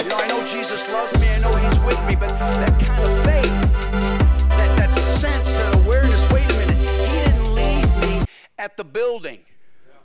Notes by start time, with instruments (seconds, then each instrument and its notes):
Already playing: 808-style bass C2
0.10 supersaw synth C4 G4 B4 D5 E5, snare
0.19 supersaw synth C4 G4 B4 D5 G5, snare, closed hi-hat
0.29 snare
0.38 supersaw synth C4 G4 B4 D5 E5
0.49 supersaw synth C4 G4 B4 D5 E5
0.57 supersaw synth C4 G4 B4 D5 E5
0.68 supersaw synth C4 G4 B4 D5 G5
0.87 supersaw synth C4 G4 B4 D5 E5
0.96 supersaw synth C4 G4 B4 D5 A5
1.14 808-style bass G1, supersaw synth G3 G4 A4 B4 F5, kick, closed hi-hat, crash
1.34 closed hi-hat
1.44 supersaw synth G3 G4 A4 B4 E5
1.53 closed hi-hat
1.63 supersaw synth G3 G4 A4 B4 F5
1.72 supersaw synth G3 G4 A4 B4 G5, kick, closed hi-hat
1.91 supersaw synth G3 G4 A4 B4 F5, snare, closed hi-hat
2.01 supersaw synth G3 G4 A4 B4 F5
2.10 kick, closed hi-hat
2.21 supersaw synth G3 G4 A4 B4 F5
2.29 closed hi-hat
2.40 supersaw synth G3 G4 A4 B4 F5
2.48 supersaw synth G3 G4 A4 B4 F5, closed hi-hat
2.52 closed hi-hat
2.55 closed hi-hat
2.67 808-style bass G1, supersaw synth G3 G4 A4 B4 F5, kick, closed hi-hat
2.86 closed hi-hat
2.97 supersaw synth G3 G4 A4 B4 E5
3.05 closed hi-hat
3.16 supersaw synth G3 G4 A4 B4 F5
3.24 supersaw synth G3 G4 A4 B4 G5, kick, closed hi-hat
3.43 supersaw synth G3 G4 A4 B4 F5, snare, closed hi-hat
3.54 supersaw synth G3 G4 A4 B4 F5
3.63 kick, closed hi-hat
3.73 supersaw synth G3 G4 A4 B4 F5
3.82 closed hi-hat
3.92 supersaw synth G3 G4 A4 B4 F5
4.01 supersaw synth G3 G4 A4 B4 F5, closed hi-hat
4.05 closed hi-hat
4.07 closed hi-hat
4.20 808-style bass C2, supersaw synth C4 G4 B4 D5 E5, kick, closed hi-hat
4.39 closed hi-hat
4.50 supersaw synth C4 G4 B4 D5 E5
4.58 closed hi-hat
4.69 supersaw synth C4 G4 B4 D5 E5
4.77 supersaw synth C4 G4 B4 D5 G5, kick, closed hi-hat
4.97 supersaw synth C4 G4 B4 D5 E5, snare, closed hi-hat
5.07 supersaw synth C4 G4 B4 D5 E5
5.16 kick, closed hi-hat
5.26 supersaw synth C4 G4 B4 D5 E5
5.35 closed hi-hat
5.46 supersaw synth C4 G4 B4 D5 E5
5.54 supersaw synth C4 G4 B4 D5 E5, closed hi-hat
5.57 closed hi-hat
5.60 closed hi-hat
5.73 808-style bass C2, supersaw synth C4 G4 B4 D5 E5, kick, closed hi-hat
5.92 closed hi-hat
6.03 supersaw synth C4 G4 B4 D5 E5
6.11 closed hi-hat
6.22 supersaw synth C4 G4 B4 D5 E5
6.30 supersaw synth C4 G4 B4 D5 G5, kick, closed hi-hat
6.49 supersaw synth C4 G4 B4 D5 E5, snare, closed hi-hat
6.60 supersaw synth C4 G4 B4 D5 E5
6.68 supersaw synth C4 G4 B4 D5 E5, kick, closed hi-hat
6.79 supersaw synth C4 G4 B4 D5 G5
6.88 closed hi-hat
6.98 supersaw synth C4 G4 B4 D5 E5
7.07 supersaw synth C4 G4 B4 D5 A5, closed hi-hat
7.10 closed hi-hat
7.13 closed hi-hat
7.26 808-style bass F1, supersaw synth F3 F4 G4 A4 E5, kick, closed hi-hat
7.45 closed hi-hat
7.56 supersaw synth F3 F4 G4 A4 D5
7.64 closed hi-hat
7.75 supersaw synth F3 F4 G4 A4 E5
7.83 supersaw synth F3 F4 G4 A4 F5, kick, closed hi-hat
8.02 supersaw synth F3 F4 G4 A4 E5, snare, closed hi-hat
8.13 supersaw synth F3 F4 G4 A4 E5
8.21 kick, closed hi-hat